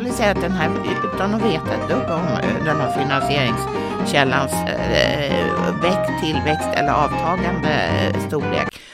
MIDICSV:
0, 0, Header, 1, 4, 480
1, 0, Start_track
1, 0, Key_signature, -3, "minor"
1, 0, Tempo, 259965
1, 166, Time_signature, 4, 2, 24, 8
1, 16047, End_track
2, 0, Start_track
2, 0, Title_t, "Steel-string acoustic guitar"
2, 0, Program_c, 0, 25
2, 923, Note_on_c, 0, 66, 78
2, 1127, Note_off_c, 0, 66, 0
2, 1149, Note_on_c, 0, 67, 75
2, 1391, Note_on_c, 0, 70, 96
2, 1400, Note_off_c, 0, 67, 0
2, 1602, Note_off_c, 0, 70, 0
2, 1627, Note_on_c, 0, 74, 86
2, 1869, Note_off_c, 0, 74, 0
2, 1877, Note_on_c, 0, 72, 84
2, 2122, Note_off_c, 0, 72, 0
2, 2122, Note_on_c, 0, 70, 78
2, 2367, Note_off_c, 0, 70, 0
2, 2401, Note_on_c, 0, 62, 45
2, 2589, Note_off_c, 0, 62, 0
2, 2611, Note_on_c, 0, 67, 76
2, 2853, Note_off_c, 0, 67, 0
2, 2871, Note_on_c, 0, 70, 79
2, 3051, Note_off_c, 0, 70, 0
2, 3059, Note_on_c, 0, 72, 77
2, 3342, Note_off_c, 0, 72, 0
2, 3342, Note_on_c, 0, 74, 98
2, 3540, Note_off_c, 0, 74, 0
2, 3563, Note_on_c, 0, 75, 78
2, 3810, Note_off_c, 0, 75, 0
2, 3833, Note_on_c, 0, 76, 104
2, 4019, Note_off_c, 0, 76, 0
2, 4026, Note_on_c, 0, 75, 78
2, 4282, Note_off_c, 0, 75, 0
2, 4290, Note_on_c, 0, 67, 52
2, 4495, Note_off_c, 0, 67, 0
2, 4526, Note_on_c, 0, 70, 80
2, 4772, Note_off_c, 0, 70, 0
2, 4803, Note_on_c, 0, 74, 81
2, 4992, Note_off_c, 0, 74, 0
2, 5003, Note_on_c, 0, 75, 87
2, 5251, Note_off_c, 0, 75, 0
2, 5276, Note_on_c, 0, 77, 95
2, 5469, Note_off_c, 0, 77, 0
2, 5497, Note_on_c, 0, 79, 91
2, 5734, Note_off_c, 0, 79, 0
2, 5742, Note_on_c, 0, 76, 88
2, 5916, Note_off_c, 0, 76, 0
2, 5923, Note_on_c, 0, 77, 99
2, 6191, Note_off_c, 0, 77, 0
2, 6212, Note_on_c, 0, 74, 86
2, 6417, Note_off_c, 0, 74, 0
2, 6421, Note_on_c, 0, 70, 69
2, 6577, Note_off_c, 0, 70, 0
2, 6616, Note_on_c, 0, 67, 74
2, 6774, Note_off_c, 0, 67, 0
2, 6774, Note_on_c, 0, 68, 66
2, 6914, Note_off_c, 0, 68, 0
2, 6934, Note_on_c, 0, 70, 87
2, 7177, Note_off_c, 0, 70, 0
2, 7206, Note_on_c, 0, 68, 89
2, 7394, Note_off_c, 0, 68, 0
2, 7434, Note_on_c, 0, 67, 73
2, 7667, Note_off_c, 0, 67, 0
2, 7675, Note_on_c, 0, 65, 75
2, 7867, Note_off_c, 0, 65, 0
2, 7875, Note_on_c, 0, 63, 64
2, 9233, Note_off_c, 0, 63, 0
2, 9798, Note_on_c, 0, 72, 82
2, 9944, Note_off_c, 0, 72, 0
2, 9983, Note_on_c, 0, 74, 90
2, 10139, Note_off_c, 0, 74, 0
2, 10139, Note_on_c, 0, 72, 76
2, 10275, Note_off_c, 0, 72, 0
2, 10302, Note_on_c, 0, 70, 79
2, 10539, Note_off_c, 0, 70, 0
2, 10556, Note_on_c, 0, 74, 85
2, 10726, Note_off_c, 0, 74, 0
2, 10733, Note_on_c, 0, 75, 86
2, 11181, Note_off_c, 0, 75, 0
2, 11221, Note_on_c, 0, 82, 90
2, 11478, Note_off_c, 0, 82, 0
2, 11478, Note_on_c, 0, 79, 107
2, 11687, Note_off_c, 0, 79, 0
2, 11696, Note_on_c, 0, 80, 100
2, 11954, Note_off_c, 0, 80, 0
2, 11969, Note_on_c, 0, 79, 109
2, 12172, Note_off_c, 0, 79, 0
2, 12210, Note_on_c, 0, 75, 89
2, 12451, Note_off_c, 0, 75, 0
2, 12464, Note_on_c, 0, 77, 98
2, 12659, Note_off_c, 0, 77, 0
2, 12709, Note_on_c, 0, 75, 86
2, 12940, Note_off_c, 0, 75, 0
2, 12961, Note_on_c, 0, 74, 99
2, 13147, Note_off_c, 0, 74, 0
2, 13155, Note_on_c, 0, 72, 78
2, 13392, Note_off_c, 0, 72, 0
2, 13399, Note_on_c, 0, 69, 91
2, 13645, Note_off_c, 0, 69, 0
2, 13645, Note_on_c, 0, 70, 76
2, 14585, Note_off_c, 0, 70, 0
2, 15566, Note_on_c, 0, 71, 76
2, 15804, Note_off_c, 0, 71, 0
2, 15831, Note_on_c, 0, 74, 87
2, 16039, Note_off_c, 0, 74, 0
2, 16047, End_track
3, 0, Start_track
3, 0, Title_t, "Steel-string acoustic guitar"
3, 0, Program_c, 1, 25
3, 152, Note_on_c, 1, 48, 69
3, 167, Note_on_c, 1, 55, 67
3, 172, Note_on_c, 1, 58, 65
3, 175, Note_on_c, 1, 63, 68
3, 178, Note_on_c, 1, 67, 69
3, 493, Note_off_c, 1, 48, 0
3, 501, Note_off_c, 1, 55, 0
3, 503, Note_off_c, 1, 58, 0
3, 504, Note_off_c, 1, 63, 0
3, 506, Note_off_c, 1, 67, 0
3, 652, Note_on_c, 1, 48, 89
3, 653, Note_on_c, 1, 55, 92
3, 653, Note_on_c, 1, 58, 90
3, 653, Note_on_c, 1, 63, 93
3, 672, Note_on_c, 1, 67, 96
3, 835, Note_off_c, 1, 48, 0
3, 836, Note_off_c, 1, 55, 0
3, 836, Note_off_c, 1, 58, 0
3, 836, Note_off_c, 1, 63, 0
3, 845, Note_off_c, 1, 67, 0
3, 1122, Note_on_c, 1, 55, 68
3, 1124, Note_on_c, 1, 48, 75
3, 1132, Note_on_c, 1, 58, 74
3, 1139, Note_on_c, 1, 63, 76
3, 1144, Note_on_c, 1, 67, 74
3, 1460, Note_off_c, 1, 55, 0
3, 1461, Note_off_c, 1, 48, 0
3, 1465, Note_off_c, 1, 58, 0
3, 1468, Note_off_c, 1, 63, 0
3, 1471, Note_off_c, 1, 67, 0
3, 1591, Note_on_c, 1, 48, 81
3, 1595, Note_on_c, 1, 55, 90
3, 1607, Note_on_c, 1, 63, 89
3, 1617, Note_on_c, 1, 58, 81
3, 1621, Note_on_c, 1, 67, 88
3, 1787, Note_off_c, 1, 48, 0
3, 1789, Note_off_c, 1, 55, 0
3, 1795, Note_off_c, 1, 63, 0
3, 1800, Note_off_c, 1, 58, 0
3, 1802, Note_off_c, 1, 67, 0
3, 2071, Note_on_c, 1, 48, 61
3, 2076, Note_on_c, 1, 55, 72
3, 2082, Note_on_c, 1, 58, 68
3, 2092, Note_on_c, 1, 63, 72
3, 2098, Note_on_c, 1, 67, 71
3, 2416, Note_off_c, 1, 48, 0
3, 2418, Note_off_c, 1, 55, 0
3, 2422, Note_off_c, 1, 58, 0
3, 2426, Note_off_c, 1, 63, 0
3, 2429, Note_off_c, 1, 67, 0
3, 2557, Note_on_c, 1, 55, 86
3, 2560, Note_on_c, 1, 48, 86
3, 2577, Note_on_c, 1, 67, 93
3, 2580, Note_on_c, 1, 58, 98
3, 2582, Note_on_c, 1, 63, 90
3, 2751, Note_off_c, 1, 55, 0
3, 2753, Note_off_c, 1, 48, 0
3, 2761, Note_off_c, 1, 67, 0
3, 2763, Note_off_c, 1, 58, 0
3, 2764, Note_off_c, 1, 63, 0
3, 3050, Note_on_c, 1, 48, 70
3, 3051, Note_on_c, 1, 55, 75
3, 3053, Note_on_c, 1, 58, 72
3, 3066, Note_on_c, 1, 63, 76
3, 3067, Note_on_c, 1, 67, 76
3, 3386, Note_off_c, 1, 48, 0
3, 3387, Note_off_c, 1, 55, 0
3, 3388, Note_off_c, 1, 58, 0
3, 3395, Note_off_c, 1, 63, 0
3, 3395, Note_off_c, 1, 67, 0
3, 3499, Note_on_c, 1, 48, 87
3, 3508, Note_on_c, 1, 55, 82
3, 3513, Note_on_c, 1, 58, 87
3, 3516, Note_on_c, 1, 67, 90
3, 3518, Note_on_c, 1, 63, 87
3, 3704, Note_off_c, 1, 48, 0
3, 3708, Note_off_c, 1, 55, 0
3, 3710, Note_off_c, 1, 58, 0
3, 3712, Note_off_c, 1, 67, 0
3, 3713, Note_off_c, 1, 63, 0
3, 3992, Note_on_c, 1, 48, 68
3, 4003, Note_on_c, 1, 63, 77
3, 4008, Note_on_c, 1, 55, 69
3, 4014, Note_on_c, 1, 67, 72
3, 4015, Note_on_c, 1, 58, 70
3, 4339, Note_off_c, 1, 48, 0
3, 4344, Note_off_c, 1, 63, 0
3, 4347, Note_off_c, 1, 55, 0
3, 4349, Note_off_c, 1, 67, 0
3, 4350, Note_off_c, 1, 58, 0
3, 4466, Note_on_c, 1, 48, 86
3, 4472, Note_on_c, 1, 55, 95
3, 4480, Note_on_c, 1, 58, 99
3, 4481, Note_on_c, 1, 63, 100
3, 4497, Note_on_c, 1, 67, 97
3, 4668, Note_off_c, 1, 48, 0
3, 4671, Note_off_c, 1, 55, 0
3, 4675, Note_off_c, 1, 58, 0
3, 4675, Note_off_c, 1, 63, 0
3, 4683, Note_off_c, 1, 67, 0
3, 4970, Note_on_c, 1, 48, 74
3, 4973, Note_on_c, 1, 55, 74
3, 4973, Note_on_c, 1, 58, 74
3, 4978, Note_on_c, 1, 67, 84
3, 4980, Note_on_c, 1, 63, 76
3, 5308, Note_off_c, 1, 48, 0
3, 5310, Note_off_c, 1, 55, 0
3, 5310, Note_off_c, 1, 58, 0
3, 5312, Note_off_c, 1, 67, 0
3, 5313, Note_off_c, 1, 63, 0
3, 5443, Note_on_c, 1, 48, 90
3, 5443, Note_on_c, 1, 55, 86
3, 5444, Note_on_c, 1, 58, 90
3, 5453, Note_on_c, 1, 63, 92
3, 5464, Note_on_c, 1, 67, 94
3, 5637, Note_off_c, 1, 48, 0
3, 5637, Note_off_c, 1, 55, 0
3, 5637, Note_off_c, 1, 58, 0
3, 5642, Note_off_c, 1, 63, 0
3, 5647, Note_off_c, 1, 67, 0
3, 5904, Note_on_c, 1, 48, 70
3, 5918, Note_on_c, 1, 55, 68
3, 5929, Note_on_c, 1, 58, 70
3, 5931, Note_on_c, 1, 63, 75
3, 5936, Note_on_c, 1, 67, 66
3, 6256, Note_off_c, 1, 48, 0
3, 6263, Note_off_c, 1, 55, 0
3, 6268, Note_off_c, 1, 58, 0
3, 6269, Note_off_c, 1, 63, 0
3, 6271, Note_off_c, 1, 67, 0
3, 6405, Note_on_c, 1, 63, 89
3, 6406, Note_on_c, 1, 48, 87
3, 6409, Note_on_c, 1, 55, 88
3, 6416, Note_on_c, 1, 67, 100
3, 6419, Note_on_c, 1, 58, 98
3, 6598, Note_off_c, 1, 48, 0
3, 6598, Note_off_c, 1, 63, 0
3, 6600, Note_off_c, 1, 55, 0
3, 6604, Note_off_c, 1, 67, 0
3, 6605, Note_off_c, 1, 58, 0
3, 6903, Note_on_c, 1, 48, 76
3, 6904, Note_on_c, 1, 55, 72
3, 6905, Note_on_c, 1, 67, 82
3, 6910, Note_on_c, 1, 58, 77
3, 6921, Note_on_c, 1, 63, 75
3, 7235, Note_off_c, 1, 48, 0
3, 7235, Note_off_c, 1, 55, 0
3, 7236, Note_off_c, 1, 67, 0
3, 7238, Note_off_c, 1, 58, 0
3, 7244, Note_off_c, 1, 63, 0
3, 7357, Note_on_c, 1, 48, 83
3, 7365, Note_on_c, 1, 55, 85
3, 7376, Note_on_c, 1, 58, 96
3, 7378, Note_on_c, 1, 63, 81
3, 7392, Note_on_c, 1, 67, 84
3, 7554, Note_off_c, 1, 48, 0
3, 7558, Note_off_c, 1, 55, 0
3, 7564, Note_off_c, 1, 58, 0
3, 7565, Note_off_c, 1, 63, 0
3, 7572, Note_off_c, 1, 67, 0
3, 7848, Note_on_c, 1, 53, 70
3, 7864, Note_on_c, 1, 60, 68
3, 7872, Note_on_c, 1, 68, 70
3, 7878, Note_on_c, 1, 63, 67
3, 8187, Note_off_c, 1, 53, 0
3, 8195, Note_off_c, 1, 60, 0
3, 8199, Note_off_c, 1, 68, 0
3, 8202, Note_off_c, 1, 63, 0
3, 8337, Note_on_c, 1, 53, 88
3, 8350, Note_on_c, 1, 63, 102
3, 8350, Note_on_c, 1, 68, 90
3, 8354, Note_on_c, 1, 60, 95
3, 8524, Note_off_c, 1, 53, 0
3, 8530, Note_off_c, 1, 63, 0
3, 8530, Note_off_c, 1, 68, 0
3, 8532, Note_off_c, 1, 60, 0
3, 8806, Note_on_c, 1, 53, 73
3, 8816, Note_on_c, 1, 60, 73
3, 8817, Note_on_c, 1, 63, 83
3, 8831, Note_on_c, 1, 68, 80
3, 9146, Note_off_c, 1, 53, 0
3, 9151, Note_off_c, 1, 60, 0
3, 9152, Note_off_c, 1, 63, 0
3, 9158, Note_off_c, 1, 68, 0
3, 9290, Note_on_c, 1, 53, 84
3, 9299, Note_on_c, 1, 60, 86
3, 9300, Note_on_c, 1, 63, 97
3, 9316, Note_on_c, 1, 68, 97
3, 9480, Note_off_c, 1, 53, 0
3, 9484, Note_off_c, 1, 60, 0
3, 9485, Note_off_c, 1, 63, 0
3, 9493, Note_off_c, 1, 68, 0
3, 9768, Note_on_c, 1, 53, 63
3, 9774, Note_on_c, 1, 63, 69
3, 9777, Note_on_c, 1, 60, 72
3, 9782, Note_on_c, 1, 68, 77
3, 10106, Note_off_c, 1, 53, 0
3, 10109, Note_off_c, 1, 63, 0
3, 10110, Note_off_c, 1, 60, 0
3, 10113, Note_off_c, 1, 68, 0
3, 10266, Note_on_c, 1, 53, 83
3, 10272, Note_on_c, 1, 60, 96
3, 10280, Note_on_c, 1, 63, 92
3, 10282, Note_on_c, 1, 68, 100
3, 10447, Note_off_c, 1, 53, 0
3, 10450, Note_off_c, 1, 60, 0
3, 10454, Note_off_c, 1, 63, 0
3, 10455, Note_off_c, 1, 68, 0
3, 10744, Note_on_c, 1, 53, 74
3, 10754, Note_on_c, 1, 60, 72
3, 10765, Note_on_c, 1, 63, 84
3, 10765, Note_on_c, 1, 68, 80
3, 11073, Note_off_c, 1, 53, 0
3, 11078, Note_off_c, 1, 60, 0
3, 11083, Note_off_c, 1, 63, 0
3, 11083, Note_off_c, 1, 68, 0
3, 11208, Note_on_c, 1, 53, 85
3, 11215, Note_on_c, 1, 60, 85
3, 11222, Note_on_c, 1, 63, 96
3, 11226, Note_on_c, 1, 68, 99
3, 11397, Note_off_c, 1, 53, 0
3, 11401, Note_off_c, 1, 60, 0
3, 11404, Note_off_c, 1, 63, 0
3, 11406, Note_off_c, 1, 68, 0
3, 11694, Note_on_c, 1, 53, 69
3, 11695, Note_on_c, 1, 60, 75
3, 11705, Note_on_c, 1, 68, 75
3, 11710, Note_on_c, 1, 63, 72
3, 12027, Note_off_c, 1, 53, 0
3, 12027, Note_off_c, 1, 60, 0
3, 12032, Note_off_c, 1, 68, 0
3, 12034, Note_off_c, 1, 63, 0
3, 12161, Note_on_c, 1, 53, 91
3, 12170, Note_on_c, 1, 60, 92
3, 12175, Note_on_c, 1, 63, 102
3, 12183, Note_on_c, 1, 68, 104
3, 12352, Note_off_c, 1, 53, 0
3, 12357, Note_off_c, 1, 60, 0
3, 12359, Note_off_c, 1, 63, 0
3, 12363, Note_off_c, 1, 68, 0
3, 12662, Note_on_c, 1, 53, 77
3, 12664, Note_on_c, 1, 60, 78
3, 12676, Note_on_c, 1, 63, 87
3, 12680, Note_on_c, 1, 68, 84
3, 12989, Note_off_c, 1, 53, 0
3, 12990, Note_off_c, 1, 60, 0
3, 12997, Note_off_c, 1, 63, 0
3, 12999, Note_off_c, 1, 68, 0
3, 13118, Note_on_c, 1, 53, 90
3, 13124, Note_on_c, 1, 60, 87
3, 13137, Note_on_c, 1, 63, 97
3, 13143, Note_on_c, 1, 68, 103
3, 13309, Note_off_c, 1, 53, 0
3, 13313, Note_off_c, 1, 60, 0
3, 13319, Note_off_c, 1, 63, 0
3, 13322, Note_off_c, 1, 68, 0
3, 13608, Note_on_c, 1, 55, 70
3, 13610, Note_on_c, 1, 48, 70
3, 13619, Note_on_c, 1, 63, 73
3, 13621, Note_on_c, 1, 58, 75
3, 13636, Note_on_c, 1, 67, 83
3, 13941, Note_off_c, 1, 55, 0
3, 13942, Note_off_c, 1, 48, 0
3, 13947, Note_off_c, 1, 58, 0
3, 13947, Note_off_c, 1, 63, 0
3, 13955, Note_off_c, 1, 67, 0
3, 14084, Note_on_c, 1, 48, 91
3, 14093, Note_on_c, 1, 67, 95
3, 14095, Note_on_c, 1, 55, 92
3, 14095, Note_on_c, 1, 58, 103
3, 14096, Note_on_c, 1, 63, 104
3, 14271, Note_off_c, 1, 48, 0
3, 14276, Note_off_c, 1, 67, 0
3, 14277, Note_off_c, 1, 55, 0
3, 14277, Note_off_c, 1, 58, 0
3, 14277, Note_off_c, 1, 63, 0
3, 14557, Note_on_c, 1, 48, 74
3, 14565, Note_on_c, 1, 55, 74
3, 14566, Note_on_c, 1, 63, 81
3, 14567, Note_on_c, 1, 58, 74
3, 14583, Note_on_c, 1, 67, 80
3, 14894, Note_off_c, 1, 48, 0
3, 14898, Note_off_c, 1, 55, 0
3, 14898, Note_off_c, 1, 63, 0
3, 14899, Note_off_c, 1, 58, 0
3, 14907, Note_off_c, 1, 67, 0
3, 15010, Note_on_c, 1, 48, 86
3, 15020, Note_on_c, 1, 63, 92
3, 15022, Note_on_c, 1, 55, 85
3, 15027, Note_on_c, 1, 58, 90
3, 15032, Note_on_c, 1, 67, 89
3, 15213, Note_off_c, 1, 48, 0
3, 15217, Note_off_c, 1, 63, 0
3, 15219, Note_off_c, 1, 55, 0
3, 15221, Note_off_c, 1, 58, 0
3, 15223, Note_off_c, 1, 67, 0
3, 15513, Note_on_c, 1, 50, 65
3, 15519, Note_on_c, 1, 53, 69
3, 15521, Note_on_c, 1, 59, 72
3, 15526, Note_on_c, 1, 62, 71
3, 15529, Note_on_c, 1, 67, 77
3, 15851, Note_off_c, 1, 50, 0
3, 15854, Note_off_c, 1, 53, 0
3, 15855, Note_off_c, 1, 59, 0
3, 15857, Note_off_c, 1, 62, 0
3, 15859, Note_off_c, 1, 67, 0
3, 15987, Note_on_c, 1, 50, 87
3, 16047, Note_off_c, 1, 50, 0
3, 16047, End_track
4, 0, Start_track
4, 0, Title_t, "Upright bass"
4, 0, Program_c, 2, 32
4, 157, Note_on_c, 2, 36, 88
4, 932, Note_off_c, 2, 36, 0
4, 1097, Note_on_c, 2, 31, 78
4, 1881, Note_off_c, 2, 31, 0
4, 2071, Note_on_c, 2, 36, 88
4, 2850, Note_off_c, 2, 36, 0
4, 3017, Note_on_c, 2, 31, 83
4, 3803, Note_off_c, 2, 31, 0
4, 3994, Note_on_c, 2, 36, 90
4, 4773, Note_off_c, 2, 36, 0
4, 4969, Note_on_c, 2, 31, 80
4, 5743, Note_off_c, 2, 31, 0
4, 5928, Note_on_c, 2, 36, 92
4, 6702, Note_off_c, 2, 36, 0
4, 6881, Note_on_c, 2, 31, 84
4, 7657, Note_off_c, 2, 31, 0
4, 7862, Note_on_c, 2, 41, 85
4, 8629, Note_off_c, 2, 41, 0
4, 8823, Note_on_c, 2, 36, 79
4, 9589, Note_off_c, 2, 36, 0
4, 9767, Note_on_c, 2, 41, 90
4, 10539, Note_off_c, 2, 41, 0
4, 10727, Note_on_c, 2, 36, 83
4, 11498, Note_off_c, 2, 36, 0
4, 11679, Note_on_c, 2, 41, 94
4, 12452, Note_off_c, 2, 41, 0
4, 12628, Note_on_c, 2, 36, 85
4, 13404, Note_off_c, 2, 36, 0
4, 13579, Note_on_c, 2, 36, 94
4, 14358, Note_off_c, 2, 36, 0
4, 14539, Note_on_c, 2, 43, 83
4, 15316, Note_off_c, 2, 43, 0
4, 15491, Note_on_c, 2, 31, 90
4, 16047, Note_off_c, 2, 31, 0
4, 16047, End_track
0, 0, End_of_file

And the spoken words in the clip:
mm. säga att den här, utan att veta ett dugg om eh, den här finansieringskällans eh, tillväxt eller avtagande storlek,